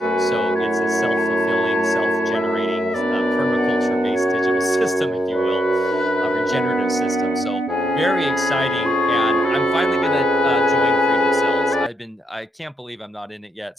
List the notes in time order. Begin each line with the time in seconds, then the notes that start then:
Already playing: F#2 A3 F#4 B4 G#5
0.55 E4 C#5 F#5
1.17 A5
1.77 A3
2.35 E5
2.94 F#2 B3 D4 D5 B5
3.55 F#5
4.14 C#4 F#4 C#5
5.32 F#4 B4 D5
5.89 D4 E5
6.50 B3 D4 F#5
7.68 F2 C#4 G#4 G#5
8.27 B5
8.85 F4 C#6
9.42 F#4 A4 B5
10.02 G#4 B4 G#5
11.16 G#4
11.73 D5